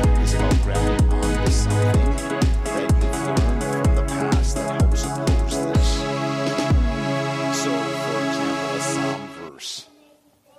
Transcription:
<<
  \new Staff \with { instrumentName = "Supersaw synth" } { \time 4/4 \key cis \minor \tempo 4 = 126 <b dis' gis' b' dis''>8. <b dis' gis' b' fis''>16 r8 <b dis' gis' b' dis''>8 r8 <b dis' gis' b' fis''>8. <b dis' gis' b' fis''>8. | <cis' e' gis' cis'' e''>8. <cis' e' gis' cis'' fis''>16 r8 <cis' e' gis' cis'' e''>8 r8 <cis' e' gis' cis'' fis''>8. <cis' e' gis' cis'' fis''>8. | <cis' e' gis'>8. <cis' e' gis' cis'' fis''>16 r8 <cis' e' gis' cis'' e''>8 r8 <cis' e' gis' cis'' fis''>8. <cis' e' gis' cis'' fis''>8. | <cis' e' gis' cis'' e''>1~ |
<cis' e' gis' cis'' e''>1 | }
  \new Staff \with { instrumentName = "Felt piano" } { \time 4/4 \key cis \minor <gis b dis' gis'>16 r8 <gis b dis' gis'>16 r8 <gis b dis' gis'>8. <gis b dis' gis'>16 r8 <gis b dis' gis'>16 r16 <gis b dis' b'>8 | <gis cis' e' gis'>16 r8 <gis cis' e' gis'>16 r8 <gis cis' e' gis'>8. <gis cis' e' gis'>16 r8 <gis cis' e' gis'>16 r16 <gis cis' e' b'>8 | <gis cis' e' gis'>16 r8 <gis cis' e' gis'>16 r8 <gis cis' e' gis'>8. <gis cis' e' gis'>16 r8 <gis cis' e' gis'>16 r16 <gis cis' e' b'>8 | <gis cis' e' gis'>1~ |
<gis cis' e' gis'>1 | }
  \new Staff \with { instrumentName = "String section" } { \time 4/4 \key cis \minor <gis b dis'>1 | <cis cis' e' gis'>1~ | <cis cis' e' gis'>1 | <cis cis' e' gis'>1~ |
<cis cis' e' gis'>1 | }
  \new Staff \with { instrumentName = "Detuned saw bass" } { \clef bass \time 4/4 \key cis \minor gis,,8. gis,,8. gis,,8 r8 gis,,8. gis,8. | r1 | r1 | r1 |
r1 | }
  \new DrumStaff \with { instrumentName = "Drums" } \drummode { \time 4/4 <hh bd>16 hh16 hho16 hh16 <hh bd sn>16 hh16 hho16 hh16 <hh bd>16 hh16 hho16 hh16 <hh bd sn>16 hh16 hho16 hh16 | <hh bd>16 hh16 hho16 hh16 <hh bd sn>16 hh16 hho16 hh16 <hh bd>16 <hh sn>16 hho16 hh16 <hh bd sn>16 hh16 hho16 hh16 | <hh bd>16 hh16 hho16 hh16 <hh bd sn>16 hh16 hho16 hh16 <hh bd>16 hh16 hho16 hh16 <hh bd sn>16 hh16 hho16 hh16 | <cymc bd>4 r8 sn16 sn16 bd4 r4 |
r4 r4 r4 r4 | }
>>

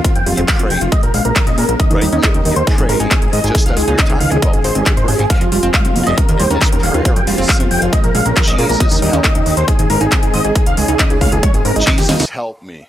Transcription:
<<
  \new Staff \with { instrumentName = "Supersaw synth" } { \time 4/4 \key aes \major \tempo 4 = 137 f'16 g''16 f'16 f'16 f''16 f'16 g''16 f'16 ees''16 bes'16 f''16 bes'16 bes'16 ees''16 bes'16 bes'16 | ees''16 ees'16 ees'16 ees'16 ees''16 ees'16 ees'16 c''16 aes'16 aes'16 bes'16 aes'16 r16 aes'16 ees''16 aes'16 | aes'16 f''16 aes'16 aes'16 ees''16 aes'16 f''16 aes'16 ees''16 aes'16 c''16 aes'16 aes'16 c''16 aes'16 aes'16 | f''16 f'16 f'16 f'16 f''16 f'16 f'16 ees''16 bes'16 bes'16 c''16 bes'16 bes'16 bes'16 f''16 f'16 |
f'16 g''16 f'16 f'16 f''16 f'16 g''16 f'16 ees''16 bes'16 f''16 bes'16 bes'16 ees''16 bes'16 bes'16 | ees''16 ees'16 ees'16 ees'16 ees''16 ees'16 ees'16 c''16 aes'16 aes'16 bes'16 aes'16 r16 aes'16 ees''16 aes'16 | aes'16 f''16 aes'16 aes'16 ees''16 aes'16 f''16 aes'16 des''16 aes'16 bes'16 ees'16 ees'16 g'16 ees'16 ees'16 | }
  \new Staff \with { instrumentName = "Analog synth pad" } { \time 4/4 \key aes \major << { <f c' aes'>2 <aes des'>2 | <ees bes g'>2 <aes ees'>2 | <des des' aes'>2 aes2 | <f c' aes'>2 <ees bes>2 |
<f c' aes'>2 <aes des'>2 | <ees g'>2 <aes ees'>2 | <des des' aes'>2 aes4 <ees bes g'>4 | } \\ { g'2 bes2 | r2 c'2 | r2 c'2 | g'2 des'2 |
r2 bes2~ | bes2 c'2 | r2 c'4 f'4 | } >> }
  \new Staff \with { instrumentName = "Synth pluck" } { \clef bass \time 4/4 \key aes \major c'16 f16 g16 c'16 aes16 c'16 f16 f16 aes16 f16 aes16 bes16 f16 des'16 aes'16 bes16 | ees16 ees16 g16 des'16 bes16 des'16 ees16 ees16 ees'16 ees16 aes16 ees'16 c'16 ees'16 ees16 ees'16 | ees'16 ees16 aes16 ees'16 des'16 ees'16 ees16 ees16 aes16 ees16 aes16 c'16 ees16 ees'16 c''16 c'16 | f16 f16 g16 c'16 aes16 c'16 f16 f16 des'16 ees16 g16 des'16 bes16 des'16 ees16 des'16 |
c'16 f16 g16 c'16 aes16 c'16 f16 f16 aes16 f16 aes16 bes16 f16 des'16 aes'16 bes16 | ees16 ees16 g16 des'16 bes16 des'16 ees16 ees16 ees'16 ees16 aes16 ees'16 c'16 ees'16 ees16 ees'16 | ees'16 ees16 aes16 ees'16 r16 ees'16 ees16 ees16 aes16 ees16 c'16 aes'16 ees16 bes16 g16 ees'16 | }
  \new Staff \with { instrumentName = "Analog synth bass" } { \clef bass \time 4/4 \key aes \major r16 f,,16 f,,16 f,,16 r16 f,,16 f,,16 f,,16 r16 bes,,16 bes,,16 bes,,16 r16 bes,,16 bes,16 bes,,16 | r16 ees,16 ees,16 ees,16 r16 ees,16 ees,16 ees,16 r16 aes,,16 aes,,16 aes,,16 r16 aes,,16 aes,16 aes,,16 | r16 des,16 des,16 des,16 r16 des,16 des,16 des,16 r16 aes,,16 aes,,16 aes,,16 r16 aes,,16 aes,,16 aes,,16 | r16 f,,16 f,,16 f,,16 r16 f,,16 f,,16 f,,16 r16 ees,16 ees,16 ees,16 r16 ees,16 ees,,16 ees,16 |
r16 f,,16 f,,16 f,,16 r16 f,,16 f,,16 f,,16 r16 bes,,16 bes,,16 bes,,16 r16 bes,,16 bes,16 bes,,16 | r16 ees,16 ees,16 ees,16 r16 ees,16 ees,16 ees,16 r16 aes,,16 aes,,16 aes,,16 r16 aes,,16 aes,16 aes,,16 | r16 des,16 des,16 des,16 r16 des,16 des,16 des,16 r16 aes,,16 aes,16 aes,,16 r16 ees,16 ees,16 des,16 | }
  \new DrumStaff \with { instrumentName = "Drums" } \drummode { \time 4/4 <hh bd>16 hh16 hho16 hh16 <hc hh bd>16 hh16 hho16 hh16 <hh bd>16 hh16 hho16 hh16 <hc hh bd>16 hh16 hho16 hh16 | <hh bd>16 hh16 hho16 hh16 <hc hh bd>16 hh16 hho16 hh16 <hh bd>16 hh16 hho16 hh16 <hc hh bd>16 hh16 hho16 hh16 | <hh bd>16 hh16 hho16 hh16 <hc hh bd>16 hh16 hho16 hh16 <hh bd>16 hh16 hho16 hh16 <hc hh bd>16 hh16 hho16 hh16 | <hh bd>16 hh16 hho16 hh16 <hc hh bd>16 hh16 hho16 hh16 <hh bd>16 hh16 hho16 hh16 <hc hh bd>16 hh16 hho16 hh16 |
<hh bd>16 hh16 hho16 hh16 <hc hh bd>16 hh16 hho16 hh16 <hh bd>16 hh16 hho16 hh16 <hc hh bd>16 hh16 hho16 hh16 | <hh bd>16 hh16 hho16 hh16 <hc hh bd>16 hh16 hho16 hh16 <hh bd>16 hh16 hho16 hh16 <hc hh bd>16 hh16 hho16 hh16 | <hh bd>16 hh16 hho16 hh16 <hc hh bd>16 hh16 <hho bd>16 hh16 <hh bd>16 hh16 hho16 hh16 <hc hh bd sn>16 <hh sn>16 <hho sn>16 <hh sn>16 | }
>>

